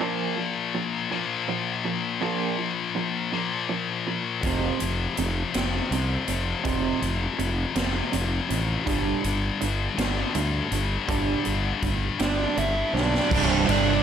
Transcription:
0.00 A#2 F3 A#3
0.38 A#2 F3
0.75 A#2 F3
1.11 A#2 F3 A#3
1.48 A#2 F3
1.85 A#2 F3
2.21 A#2 F3 A#3
2.59 A#2 F3
2.95 A#2 F3
3.33 A#2 F3 A#3
3.69 A#2 F3
4.07 A#2 F3
4.43 F1 F2 C3 F3, kick, closed hi-hat
4.80 F1 F2 C3, closed hi-hat
5.17 F1 F2 C3, closed hi-hat
5.54 F1 F2 C3 F3, snare, closed hi-hat
5.91 C2 F2 C3, closed hi-hat
6.28 F1 F2 C3, closed hi-hat
6.64 F1 F2 C3 F3, kick, closed hi-hat
7.02 F1 F2 C3, closed hi-hat
7.38 F1 F2 C3, closed hi-hat
7.76 F1 F2 C3 F3, snare, closed hi-hat
8.12 F1 F2 C3, closed hi-hat
8.49 A1 F2 C3, closed hi-hat
8.86 G1 G2 D3 G3, kick, closed hi-hat
9.23 G1 G2 D3, closed hi-hat
9.61 G1 G2 D3, closed hi-hat
9.97 G1 G2 D3 G3, snare, closed hi-hat
10.35 D2 G2 D3, closed hi-hat
10.72 G1 G2 D3, closed hi-hat
11.08 G1 G2 D3 G3, kick, closed hi-hat
11.45 G1 G2 D3, closed hi-hat
11.82 G1 G2 D3, kick, closed hi-hat
12.19 G1 G2 D3 G3 D4 D5, snare, closed hi-hat
12.57 G1 G2 D3 E4 E5, closed hi-hat
12.93 B1 G2 D3 D4 D5, snare
13.15 snare
13.31 C1 C2 G2 C3 G3 D4, kick, crash
13.50 C5
13.68 G1 C3 G3 D4 D5, ride

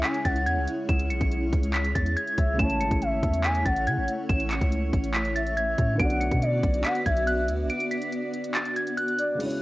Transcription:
Already playing: C#3 G#3 C#4 E4 C#5
0.04 G#5 B6, clap, closed hi-hat
0.14 closed hi-hat
0.25 C#2 F#5 A6, kick, closed hi-hat
0.36 closed hi-hat
0.46 E2 G#6, closed hi-hat
0.57 C#2
0.68 closed hi-hat
0.89 C#2 E7, kick, closed hi-hat
0.99 closed hi-hat
1.10 B1 C#7, closed hi-hat
1.21 B1, kick, closed hi-hat
1.32 closed hi-hat
1.53 C#2, kick, closed hi-hat
1.63 closed hi-hat
1.74 B6, clap, closed hi-hat
1.84 closed hi-hat
1.95 E2 A6, kick, closed hi-hat
2.06 closed hi-hat
2.17 G#6, closed hi-hat
2.27 closed hi-hat
2.38 C#2 E5, kick, closed hi-hat
2.54 C#3 A3
2.59 A1 A3 C#4 E4 C#5 A5 E7, kick, closed hi-hat
2.64 C#5
2.70 closed hi-hat
2.80 G#1 C#7, closed hi-hat
2.91 A1, kick, closed hi-hat
3.02 E5, closed hi-hat
3.12 G#1
3.23 E2, kick, closed hi-hat
3.33 closed hi-hat
3.44 G#5 B6, clap, closed hi-hat
3.55 closed hi-hat
3.65 A1 F#5 A6, kick, closed hi-hat
3.76 closed hi-hat
3.87 C#3 G#6, closed hi-hat
3.97 A1
4.08 closed hi-hat
4.29 A1 E7, kick, closed hi-hat
4.40 closed hi-hat
4.50 C#7, clap, closed hi-hat
4.61 C#2, kick, closed hi-hat
4.72 closed hi-hat
4.93 A1, kick, closed hi-hat
5.04 closed hi-hat
5.14 B6, clap, closed hi-hat
5.25 closed hi-hat
5.36 E5 A6, closed hi-hat
5.47 closed hi-hat
5.57 G#6, closed hi-hat
5.78 A2, kick, closed hi-hat
5.94 D3 B3
6.00 B1 B3 D4 F#4 D5 F#5 D7, kick, closed hi-hat
6.05 D5
6.10 closed hi-hat
6.21 C#7, closed hi-hat
6.31 B2, kick, closed hi-hat
6.42 D5, closed hi-hat
6.63 B1, kick, closed hi-hat
6.74 closed hi-hat
6.85 F#5 B6, clap, closed hi-hat
6.95 closed hi-hat
7.06 B1 E5 G#6, kick, closed hi-hat
7.17 closed hi-hat
7.27 F#6, closed hi-hat
7.48 D2, closed hi-hat
7.64 B1
7.70 D7, closed hi-hat
7.80 closed hi-hat
7.91 B6, closed hi-hat
8.02 closed hi-hat
8.12 closed hi-hat
8.34 closed hi-hat
8.44 closed hi-hat
8.55 A6, clap, closed hi-hat
8.65 closed hi-hat
8.76 G#6, closed hi-hat
8.87 closed hi-hat
8.97 F#6, closed hi-hat
9.08 closed hi-hat
9.19 D5, closed hi-hat
9.35 C#3 G#3
9.40 E4, closed hi-hat, crash
9.45 C#5
9.50 closed hi-hat

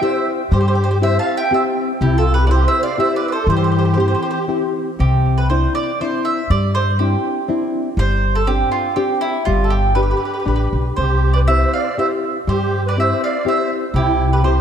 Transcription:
0.01 C4 E4 G4 C5 E5
0.51 G2 G3 G4 C5
0.60 C5
0.68 C5
0.75 C5
0.84 C5
0.91 C5
1.01 C4 E4 G4 C5 E5
1.19 F5 A5
1.36 E5 G5
1.51 C4 E4 G4 C5 E5
2.01 C2 C3 E4 G4
2.18 F4 A4
2.34 G4 B4
2.47 C4 E4 G4 B4 D5
2.51 C5
2.67 C5 E5
2.83 D5 F5
2.97 C4 E4 G4 C5 E5
3.16 B4 D5
3.28 B4 D5
3.32 A4 C5
3.47 G2 E3 G4 C5
3.57 C5
3.64 C5
3.72 C5
3.79 C5
3.85 C5
3.94 C4 E4 G4 C5
4.00 C5
4.08 C5
4.14 C5
4.22 C5
4.31 C5
4.48 C4 E4 G4
4.99 C2 C3 G4
5.38 B4
5.50 C4 D4 E4 C5
5.75 D5
6.00 C4 D4 E4 C5
6.25 E5
6.50 G2 G3 D5
6.75 C5
6.99 C4 D4 E4 G4
7.48 C4 D4 E4
7.97 G1 G3 C5
8.35 A4
8.47 C4 D4 G4
8.72 F4
8.96 C4 D4 G4
9.21 E4
9.45 G1 G3 F4
9.64 A4
9.70 G4
9.95 D4 G4 B4
10.03 B4
10.11 B4
10.17 B4
10.25 B4
10.34 B4
10.40 B4
10.46 A1 D4 G4 B4
10.56 B4
10.73 B1
10.96 C2 C3 G4 C5
11.34 B4 D5
11.48 C4 E4 G4 C5 E5
11.73 D5 F5
11.97 C4 E4 G4 C5 E5
12.47 G2 G3 G4 C5
12.87 B4 D5
12.97 C4 E4 G4 C5 E5
13.23 D5 F5
13.45 C4 E4 G4 C5 E5
13.94 C2 C3 E4 G4
14.32 G4 B4
14.42 C4 E4 G4 C5

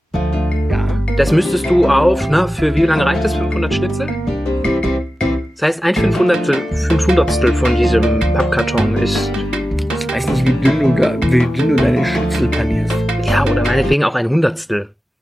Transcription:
0.13 D2 D3 F3 A3 D4 F4
0.32 A3 D4 F4
0.51 A3 A4, claves
0.70 G1 G3 G4
0.89 muted nylon-string guitar stroke
1.08 A#3 A#4, claves
1.26 C2 G3 A#3 D4 G4 D5
1.45 G3 A#3 C4 D4 G4 C5
1.64 C3 E3 G3 C4 E4, claves
1.83 E3 G3 C4 E4 G4
2.02 C4 C5
2.20 A1 G4 G5, claves
2.39 muted nylon-string guitar stroke
2.58 C#2 E4 E5
2.77 D2 E3 G3 C#4 E4, claves
2.96 F3 G3 C#4 E4 F4
3.14 D3 F3 A3 D4 F4
3.33 A3 D4 F4
3.52 A3 A4, claves
3.71 G1 G3 G4
3.89 muted nylon-string guitar stroke
4.08 A#3 A#4, claves
4.27 C2 G3 A#3 D4 G4 D5
4.46 G3 A#3 C4 D4 G4 C5
4.64 C2 E3 G3 C4 E4 G4, claves
4.83 C2 E3 G3 C4 E4 G4, claves
5.21 C2 E3 G3 C4 E4 G4, claves
5.96 A1 G3 A3 C#4 E4 G4 A4, claves
6.14 D3 F3 A3 D4 F4, high bongo
6.33 A3 D4 F4, high timbale
6.53 D4 A4 D5, high bongo, high timbale, claves
6.71 D2
6.90 A3 A4 C5, muted nylon-string guitar stroke, high bongo, high timbale
7.09 F4 F5, high timbale, claves
7.27 D2 D3 A3 D4 F4 D5, high bongo, low bongo
7.46 A3 D4 F4 D5, high timbale
7.65 D3 A#3 D4 F4 F5, high bongo, high timbale, claves
7.83 F3 A#3 D4 F4, high bongo
8.03 A#3 A#4 D5, high bongo, high timbale
8.21 D2 F3 F4, high bongo, high timbale, claves
8.40 C5, muted nylon-string guitar stroke, high bongo
8.59 A#3 A#4, high timbale
8.78 G1 D3 A#3 D4 F4, high bongo, low bongo, high timbale, low timbale, claves
8.96 G3 A#3 D4 F4 G4, high bongo
9.15 D3 G3 A#3 D4 G4, high bongo
9.34 G3 A#3 D4 G4, high timbale
9.52 D4 D5, high bongo, high timbale, claves
9.71 D2
9.90 A#3 A#4, muted nylon-string guitar stroke, high bongo, high timbale
10.09 G4 G5, high timbale, claves
10.27 A1 G3 A#3 D4 G4, high bongo, low bongo, low timbale
10.46 G3 A#3 C#4 D4 G4 C#5, high timbale
10.65 E3 A3 C#4 E4, high bongo, high timbale, claves
10.84 E3 A3 C#4 E4, high bongo
11.03 A3 A4, high bongo, high timbale
11.22 E2 E3 E4, high bongo, high timbale, claves
11.40 muted nylon-string guitar stroke, high bongo
11.59 A3 A4, high timbale
11.78 D2 E3 A3 C#4 E4, high bongo, low bongo, high timbale, low timbale, claves
11.96 F3 A3 C#4 E4 F4, high bongo
12.15 D3 F3 A3 D4 F4, high bongo
12.33 A3 D4 F4, high timbale
12.52 D4 A4 D5, high bongo, high timbale, claves
12.71 A1
12.90 A3 A4 C5, muted nylon-string guitar stroke, high bongo, high timbale
13.08 F4 F5, high timbale, claves
13.27 G1 D3 A3 D4 F4 D5, high bongo, low bongo
13.46 A3 D4 F4 D5, high timbale
13.65 D3 F3 A#3 D4 G4 F5, high bongo, high timbale, claves
13.83 F3 A#3 D4 F4 G4, high bongo

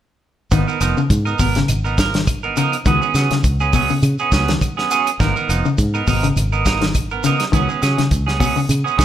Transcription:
0.51 G#1 D#3 F3 B3 D#4, muted clean electric guitar stroke, kick, closed hi-hat, shekere
0.68 B3 D#4 A#4, shekere
0.81 F1 F3 B3 D#4 A#4, closed hi-hat, claves, shekere
0.97 C#3, shekere
1.10 G#2, kick, closed hi-hat, shekere
1.25 B3 D#4 A#4, claves, shekere
1.39 G#1 B2 B3 A#4, muted clean electric guitar stroke, kick, open hi-hat, shekere
1.55 C#3, snare, closed hi-hat, shekere
1.68 G#1, closed hi-hat, claves, shekere
1.84 B3 D#4 A#4, shekere
1.98 F3 A#4, muted clean electric guitar stroke, kick, snare, closed hi-hat, shekere
2.14 D#3, snare, closed hi-hat, shekere
2.27 kick, closed hi-hat, claves, shekere
2.43 B3 D#4 A#4, shekere
2.57 C#3 F3 B3 D#4 A#4, closed hi-hat, shekere
2.72 closed hi-hat, claves, shekere
2.85 C#2 D#3 F#3 B3 C#4 G#4, kick, closed hi-hat, shekere
3.02 B3 C#4 G#4, shekere
3.14 C#3 F#3 B3 C#4 G#4, snare, closed hi-hat, claves, shekere
3.31 C#3, muted fingered electric bass stroke, snare, closed hi-hat, shekere
3.43 C#2, kick, closed hi-hat, shekere
3.60 B3 C#4 G#4, claves, shekere
3.73 B2 F#3 B3 C#4 G#4, kick, open hi-hat, shekere
3.89 C#3, shekere
4.02 C#3, closed hi-hat, claves, shekere
4.19 B3 C#4 G#4, shekere
4.32 C#2 F#3 B3 C#4 G#4, kick, snare, closed hi-hat, shekere
4.48 D#3, snare, closed hi-hat, shekere
4.61 kick, closed hi-hat, claves, shekere
4.77 B3 C#4 G#4, snare, shekere
4.91 F#3 B3 C#4 G#4, closed hi-hat, shekere
5.07 closed hi-hat, claves, shekere
5.20 G#1 D#3 F3 B3 D#4 A#4, kick, snare, closed hi-hat, shekere
5.36 B3 D#4 A#4, shekere
5.49 F1 F3 B3 D#4, closed hi-hat, claves, shekere
5.65 C#3, shekere
5.78 G#2, kick, closed hi-hat, shekere
5.94 B3 D#4 A#4, claves, shekere
6.07 G#1 B2 F3 B3 D#4 A#4, kick, open hi-hat, shekere
6.23 C#3, closed hi-hat, shekere
6.36 G#1, closed hi-hat, claves, shekere
6.52 B3 D#4 A#4, shekere
6.66 F3 B3 D#4 A#4, kick, snare, closed hi-hat, shekere
6.81 D#3, snare, closed hi-hat, shekere
6.94 kick, closed hi-hat, claves, shekere
7.11 B3 A#4, muted clean electric guitar stroke, shekere
7.24 C#3 F3 B3 D#4 A#4, closed hi-hat, shekere
7.40 snare, closed hi-hat, claves, shekere
7.52 C#2 D#3 F#3 B3 C#4 G#4, kick, closed hi-hat, shekere
7.69 B3 C#4 G#4, shekere
7.82 C#3 F#3 C#4 G#4, muted clean electric guitar stroke, snare, closed hi-hat, claves, shekere
7.98 C#3, muted fingered electric bass stroke, snare, closed hi-hat, shekere
8.11 C#2, kick, closed hi-hat, shekere
8.27 B3 C#4 G#4, snare, claves, shekere
8.39 B2 F#3 B3 C#4 G#4, kick, open hi-hat, shekere
8.56 C#3, shekere
8.69 C#3, closed hi-hat, claves, shekere
8.84 B3 C#4 G#4, shekere
8.97 C#2 F#3 B3 C#4 G#4, kick, snare, closed hi-hat, shekere

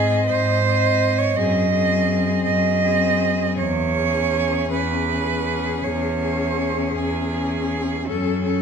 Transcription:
Already playing: G#2 C4 G#4 D#5
0.27 G#2 C5
0.65 C4 D#5
1.18 C#5
1.36 F#2 C4 G#4 D#5
1.72 C4 G#4
2.45 F#2 D#5
2.84 C4 G#4
3.58 E2 C#5
3.96 C#4 G#4
4.72 E2 B4
5.08 C#4 G#4
5.84 E2 C#5
6.21 C#4 G#4
6.95 E2 G#4
7.32 C#4 G#4
8.07 F#2 C#4 A4
8.44 C#4 A4

